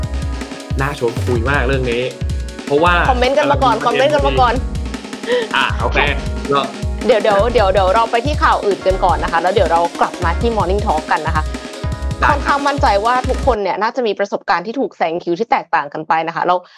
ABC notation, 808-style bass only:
X:1
M:4/4
L:1/8
Q:"Swing 16ths" 1/4=159
K:Dbdor
V:1 name="808-style bass" clef=bass
D,, z4 z G,, F,, | =B,,, z6 B,,, | =B,,, z4 z =A,,, ^F,,, | A,,, z6 A,,, |
A,,, z6 E,,, | E,,, z6 E,,, | E,,, z4 z D,, B,,, | D,, z6 D,, |
D,, z4 z C,, A,,, |]